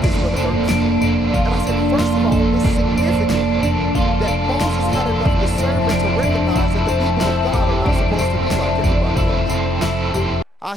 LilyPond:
<<
  \new Staff \with { instrumentName = "Ambient pad" } { \time 4/4 \key bes \lydian \tempo 4 = 92 << { <f a''>1~ | <f a''>1~ | <f a''>1~ | <f a''>1 | } \\ { <bes d''>1~ | <bes d''>1 | <c'' e''>1~ | <c'' e''>1 | } >> }
  \new Staff \with { instrumentName = "Clean electric guitar" } { \time 4/4 \key bes \lydian d'8 c'8 d'8 d'8 f'8 d'8 f'8 a'8 | d'8 c'8 d'8 d'8 f'8 d'8 f'8 a'8 | d'8 c'8 d'8 d'8 e'8 c'8 e'8 g'8 | d'8 c'8 d'8 d'8 e'8 c'8 e'8 g'8 | }
  \new Staff \with { instrumentName = "Overdriven electric guitar" } { \time 4/4 \key bes \lydian <f bes d' a'>8 <bes d' a'>8 <f bes d' a'>8 <bes d' a'>8 <f bes d' a'>8 <bes d' a'>8 <f bes d' a'>8 <bes d' a'>8 | <f bes d' a'>8 <bes d' a'>8 <f bes d' a'>8 <bes d' a'>8 <f bes d' a'>8 <bes d' a'>8 <f bes d' a'>8 <bes d' a'>8 | <f c' e' a'>8 <c' e' a'>8 <f c' e' a'>8 <c' e' a'>8 <f c' e' a'>8 <c' e' a'>8 <f c' e' a'>8 <c' e' a'>8 | <f c' e' a'>8 <c' e' a'>8 <f c' e' a'>8 <c' e' a'>8 <f c' e' a'>8 <c' e' a'>8 <f c' e' a'>8 <c' e' a'>8 | }
  \new Staff \with { instrumentName = "Fingered electric bass" } { \clef bass \time 4/4 \key bes \lydian f,,8 f,,8 f,,8 f,,8 f,,8 f,,8 f,,8 f,,8 | f,,8 f,,8 f,,8 f,,8 f,,8 f,,8 f,,8 f,,8 | f,,8 f,,8 f,,8 f,,8 f,,8 f,,8 f,,8 f,,8 | f,,8 f,,8 f,,8 f,,8 f,,8 f,,8 f,,8 f,,8 | }
  \new DrumStaff \with { instrumentName = "Drums" } \drummode { \time 4/4 <cymc bd tomfh>8 tamb16 tomfh16 <sn tamb>8 <tamb tomfh>8 <bd tamb>8 tamb8 <sn tamb>8 <bd tamb tomfh>8 | <bd tomfh>8 tamb16 tomfh16 <sn tamb>8 <tamb tomfh>8 <bd tamb>8 tamb8 <sn tamb>8 <tamb tomfh>8 | <bd tomfh>8 tamb16 tomfh16 <sn tamb>8 <tamb tomfh>8 <bd tamb>8 tamb8 <sn tamb>8 <bd tamb tomfh>8 | <bd tomfh>8 tamb16 tomfh16 <sn tamb>8 <bd tamb tomfh>8 <bd tamb tomfh>8 tamb8 <sn tamb>8 <tamb tomfh>8 | }
>>